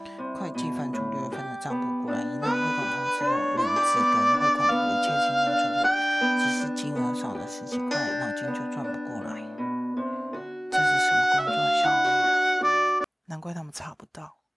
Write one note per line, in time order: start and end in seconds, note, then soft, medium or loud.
0.00 1.70 G3 medium
0.00 1.32 E4 medium
0.18 0.54 C3 medium
0.55 0.93 B2 medium
0.93 1.31 A2 medium
1.32 2.00 G2 medium
1.32 2.81 G4 medium
1.70 2.45 B3 medium
2.08 3.20 D4 medium
2.43 3.12 D3 medium
2.43 3.95 B3 medium
2.43 3.22 B4 medium
2.82 3.57 G4 medium
3.20 4.33 D4 medium
3.20 3.57 C#5 medium
3.57 4.25 G2 medium
3.57 3.76 E4 medium
3.57 4.72 D5 medium
3.76 5.06 G4 medium
3.96 4.69 B3 medium
4.34 5.46 D4 medium
4.70 5.38 D3 medium
4.70 5.79 B3 medium
4.70 5.83 F5 medium
5.07 5.78 G4 medium
5.46 6.59 D4 medium
5.83 6.51 G2 medium
5.83 7.33 G4 medium
5.83 6.64 G5 loud
6.21 6.95 B3 medium
6.59 7.71 D4 medium
6.95 7.63 D3 medium
6.95 7.70 B3 medium
7.35 8.09 G4 medium
7.72 7.91 B3 medium
7.91 8.83 D4 soft
8.08 8.76 G2 medium
8.08 10.31 G4 medium
8.47 10.31 B3 medium
8.84 10.72 D4 medium
9.21 9.58 A2 medium
9.58 9.96 B2 medium
9.97 10.35 C3 medium
10.33 11.02 D3 medium
10.33 11.10 F#4 medium
10.72 11.48 D4 medium
10.72 11.41 F#5 loud
11.11 11.83 F#4 medium
11.39 11.50 E5 medium
11.47 12.15 A3 medium
11.47 13.00 D4 medium
11.47 11.87 F5 loud
11.84 12.04 E4 medium
11.84 12.61 F#5 loud
12.04 12.23 F#4 medium
12.24 12.61 F#4 medium
12.61 13.04 D3 medium
12.61 13.04 F#4 medium
12.61 12.97 D5 medium
13.00 13.04 D4 medium
13.00 13.04 D5 medium